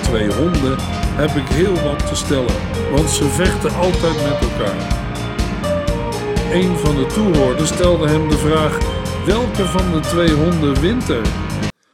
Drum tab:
CC |----------------|----------------|x---------------|----------------|
HH |x-x-x-x-x-x-x-x-|x-x-x-x-x-x-x-x-|--x-x-x-x-x-x-x-|x-x-x-x-x-x-x-x-|
SD |----o--o----o---|----o-------o--o|----o--o----o---|----o-------o--o|
BD |o---o---o---o---|o---o---o---o---|o---o---o---o---|o---o---o---o---|

CC |----------------|----------------|
HH |x-x-x-x-x-x-x-x-|x-x-x-x-x-x-x-x-|
SD |----o-------o---|----o-------o--o|
BD |o---o---o---o---|o---o---o---o---|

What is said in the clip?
twee honden heb ik heel wat te stellen, want ze vechten altijd met elkaar. Een van de toehoorders stelde hem de vraag: welke van de twee honden wint er?